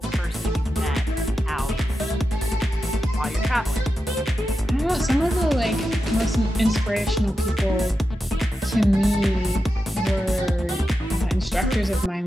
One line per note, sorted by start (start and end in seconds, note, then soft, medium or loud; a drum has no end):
0.00 0.10 A1 medium
0.00 6.38 A3 medium
0.00 0.06 A3 medium
0.00 6.36 G4 medium
0.00 0.22 C5 loud
0.00 closed hi-hat medium
0.14 0.17 A3 medium
0.14 kick loud
0.14 clap loud
0.14 closed hi-hat medium
0.24 0.31 A1 medium
0.24 closed hi-hat medium
0.34 0.41 A1 loud
0.34 0.37 A3 medium
0.34 open hi-hat loud
0.45 0.52 A1 medium
0.45 0.48 A3 medium
0.45 0.59 A4 loud
0.45 closed hi-hat medium
0.55 kick loud
0.55 closed hi-hat medium
0.65 0.72 D2 medium
0.65 0.68 A3 medium
0.65 closed hi-hat medium
0.76 0.83 D2 loud
0.76 0.79 A3 medium
0.76 0.90 A4 medium
0.76 open hi-hat loud
0.86 0.93 D2 medium
0.86 closed hi-hat medium
0.96 0.99 A3 medium
0.96 kick loud
0.96 clap loud
0.96 closed hi-hat medium
1.07 1.14 A1 medium
1.07 1.11 A3 medium
1.07 1.21 E4 loud
1.07 closed hi-hat medium
1.17 1.24 A1 loud
1.17 open hi-hat loud
1.27 1.34 A1 medium
1.27 1.30 A3 medium
1.27 closed hi-hat medium
1.38 1.42 A3 medium
1.38 kick loud
1.38 closed hi-hat medium
1.48 1.55 E1 medium
1.48 closed hi-hat medium
1.58 1.65 E1 loud
1.58 1.61 A3 medium
1.58 open hi-hat loud
1.69 1.76 E1 medium
1.69 1.73 A3 medium
1.69 1.83 E4 loud
1.69 closed hi-hat medium
1.79 kick loud
1.79 clap loud
1.79 closed hi-hat medium
1.90 1.96 C2 medium
1.90 1.92 A3 medium
1.90 open hi-hat medium
2.00 2.07 C2 loud
2.00 2.04 A3 medium
2.00 2.14 E4 loud
2.00 open hi-hat loud
2.10 2.17 C2 medium
2.10 closed hi-hat medium
2.21 2.23 A3 medium
2.21 kick loud
2.21 closed hi-hat medium
2.31 2.38 A1 medium
2.31 2.35 A3 medium
2.31 2.95 A4 loud
2.31 closed hi-hat medium
2.41 2.48 A1 loud
2.41 open hi-hat loud
2.52 2.58 A1 medium
2.52 2.54 A3 medium
2.52 closed hi-hat medium
2.62 2.66 A3 medium
2.62 kick loud
2.62 clap loud
2.62 closed hi-hat medium
2.72 2.79 A1 medium
2.72 closed hi-hat medium
2.83 2.89 A1 loud
2.83 2.85 A3 medium
2.83 open hi-hat loud
2.93 3.00 A1 medium
2.93 2.97 A3 medium
2.93 closed hi-hat medium
3.03 3.18 C5 loud
3.03 kick loud
3.03 closed hi-hat medium
3.03 riser medium
3.14 3.20 A1 medium
3.14 3.16 A3 medium
3.14 closed hi-hat medium
3.24 3.31 A1 loud
3.24 3.28 A3 medium
3.24 open hi-hat loud
3.34 3.41 A1 medium
3.34 3.53 E5 loud
3.34 closed hi-hat medium
3.45 3.47 A3 medium
3.45 kick loud
3.45 clap loud
3.45 closed hi-hat medium
3.55 3.62 A1 medium
3.55 3.59 A3 medium
3.55 closed hi-hat medium
3.65 3.72 A1 loud
3.65 open hi-hat loud
3.76 3.83 A1 medium
3.76 3.78 A3 medium
3.76 3.90 C5 loud
3.76 closed hi-hat medium
3.86 3.90 A3 medium
3.86 kick loud
3.86 closed hi-hat medium
3.96 4.03 D2 medium
3.96 closed hi-hat medium
4.07 4.14 D2 loud
4.07 4.09 A3 medium
4.07 4.21 C5 loud
4.07 open hi-hat loud
4.17 4.24 D2 medium
4.17 4.21 A3 medium
4.17 closed hi-hat medium
4.27 kick loud
4.27 clap loud
4.27 closed hi-hat medium
4.38 4.45 A1 medium
4.38 4.40 A3 medium
4.38 4.52 A4 loud
4.38 closed hi-hat medium
4.48 4.55 A1 loud
4.48 4.52 A3 medium
4.48 open hi-hat loud
4.58 4.65 A1 medium
4.58 closed hi-hat medium
4.69 4.71 A3 medium
4.69 kick loud
4.69 closed hi-hat medium
4.79 4.86 E1 medium
4.79 4.83 A3 medium
4.79 closed hi-hat medium
4.90 4.96 E1 loud
4.90 open hi-hat loud
5.00 5.07 E1 medium
5.00 5.02 A3 medium
5.00 5.14 E4 loud
5.00 closed hi-hat medium
5.10 5.14 A3 medium
5.10 kick loud
5.10 clap loud
5.10 closed hi-hat medium
5.21 5.27 C2 medium
5.21 open hi-hat medium
5.31 5.38 C2 loud
5.31 5.33 A3 medium
5.31 5.45 E4 loud
5.31 open hi-hat loud
5.41 5.48 C2 loud
5.41 5.45 A3 medium
5.41 closed hi-hat medium
5.52 kick loud
5.52 snare medium
5.52 closed hi-hat medium
5.62 5.69 A1 medium
5.62 5.64 A3 medium
5.62 6.26 E4 loud
5.62 snare medium
5.62 closed hi-hat medium
5.72 5.79 A1 loud
5.72 5.76 A#3 loud
5.72 open hi-hat loud
5.79 5.89 A1 medium
5.79 5.86 A3 medium
5.79 snare medium
5.79 closed hi-hat medium
5.93 5.97 A3 medium
5.93 kick loud
5.93 snare loud
5.93 clap loud
5.93 closed hi-hat medium
6.03 6.10 A1 medium
6.03 6.07 A#3 medium
6.03 snare loud
6.03 closed hi-hat medium
6.14 6.20 A1 loud
6.14 6.17 A3 loud
6.14 open hi-hat loud
6.21 6.31 A1 loud
6.21 6.26 A3 medium
6.21 snare loud
6.21 closed hi-hat medium
6.34 6.49 A4 loud
6.34 kick loud
6.34 closed hi-hat medium
6.45 6.51 A1 medium
6.45 6.47 A3 medium
6.55 6.62 A1 loud
6.55 6.59 A3 medium
6.55 open hi-hat loud
6.65 6.72 A1 loud
6.65 6.84 C5 loud
6.65 closed hi-hat medium
6.76 6.78 A3 medium
6.76 kick loud
6.76 clap loud
6.76 closed hi-hat medium
6.86 6.93 A1 medium
6.86 6.90 A3 medium
6.86 closed hi-hat soft
6.96 7.03 A1 loud
6.96 open hi-hat loud
7.07 7.14 A1 medium
7.07 7.09 A3 medium
7.07 7.21 A4 loud
7.07 closed hi-hat medium
7.17 7.21 A3 medium
7.17 kick loud
7.17 closed hi-hat medium
7.27 7.34 D2 medium
7.27 closed hi-hat soft
7.38 7.45 D2 loud
7.38 7.40 A3 medium
7.38 7.52 A4 loud
7.38 open hi-hat loud
7.48 7.55 D2 medium
7.48 7.52 A3 medium
7.48 closed hi-hat medium
7.58 kick loud
7.58 clap loud
7.58 closed hi-hat medium
7.69 7.76 A1 medium
7.69 7.71 A3 medium
7.69 7.83 E4 loud
7.79 7.86 A1 loud
7.79 7.83 A3 medium
7.79 open hi-hat loud
7.90 7.96 A1 loud
7.90 closed hi-hat medium
8.00 8.02 A3 medium
8.00 kick loud
8.00 closed hi-hat medium
8.10 8.17 E1 medium
8.10 8.14 A3 medium
8.21 8.27 E1 loud
8.21 open hi-hat loud
8.31 8.38 E1 medium
8.31 8.33 A3 medium
8.31 8.45 E4 loud
8.31 closed hi-hat medium
8.41 8.45 A3 medium
8.41 kick loud
8.41 clap loud
8.41 closed hi-hat medium
8.52 8.58 C2 medium
8.52 open hi-hat medium
8.62 8.69 C2 loud
8.62 8.64 A3 medium
8.62 8.76 E4 loud
8.62 open hi-hat loud
8.72 8.79 C2 medium
8.72 8.76 A3 medium
8.72 closed hi-hat medium
8.83 kick loud
8.83 closed hi-hat medium
8.93 9.00 A1 medium
8.93 8.95 A3 medium
8.93 9.57 A4 loud
8.93 closed hi-hat soft
9.03 9.10 A1 loud
9.03 9.07 A3 medium
9.03 open hi-hat loud
9.14 9.20 A1 medium
9.14 closed hi-hat medium
9.24 9.26 A3 medium
9.24 kick loud
9.24 clap loud
9.24 closed hi-hat medium
9.34 9.41 A1 medium
9.34 9.38 A3 medium
9.45 9.51 A1 loud
9.45 open hi-hat loud
9.55 9.62 A1 medium
9.55 9.57 A3 medium
9.55 closed hi-hat medium
9.65 9.69 A3 medium
9.65 9.80 G4 loud
9.65 kick loud
9.65 closed hi-hat medium
9.76 9.83 A1 medium
9.86 9.93 A1 loud
9.86 9.88 A3 medium
9.86 open hi-hat loud
9.96 10.03 A1 loud
9.96 10.00 A3 medium
9.96 10.16 A4 loud
9.96 closed hi-hat medium
10.07 kick loud
10.07 clap loud
10.07 closed hi-hat medium
10.17 10.24 A1 medium
10.17 10.19 A3 medium
10.17 closed hi-hat soft
10.27 10.34 A1 loud
10.27 10.31 A3 medium
10.27 open hi-hat loud
10.38 10.45 A1 medium
10.38 10.52 G4 loud
10.38 closed hi-hat soft
10.48 10.50 A3 medium
10.48 kick loud
10.48 closed hi-hat medium
10.59 10.65 D2 medium
10.59 10.62 A3 medium
10.59 closed hi-hat soft
10.69 10.76 D2 loud
10.69 10.83 G4 loud
10.69 open hi-hat loud
10.79 10.86 D2 medium
10.79 10.81 A3 medium
10.79 closed hi-hat medium
10.90 10.93 A3 medium
10.90 kick loud
10.90 clap loud
10.90 closed hi-hat medium
11.00 11.07 A1 medium
11.00 11.14 E4 loud
11.10 11.17 A1 loud
11.10 11.12 A3 medium
11.10 open hi-hat loud
11.21 11.27 A1 medium
11.21 11.24 A3 medium
11.21 closed hi-hat medium
11.31 kick loud
11.31 closed hi-hat medium
11.41 11.48 E1 medium
11.41 11.44 A3 medium
11.52 11.58 E1 loud
11.52 11.55 A3 medium
11.52 open hi-hat loud
11.62 11.69 E1 medium
11.62 11.76 C4 loud
11.62 closed hi-hat soft
11.72 11.75 A3 medium
11.72 kick loud
11.72 clap loud
11.72 closed hi-hat medium
11.83 11.89 C2 medium
11.83 11.86 A3 medium
11.83 open hi-hat medium
11.93 12.00 C2 loud
11.93 12.06 C4 loud
11.93 open hi-hat loud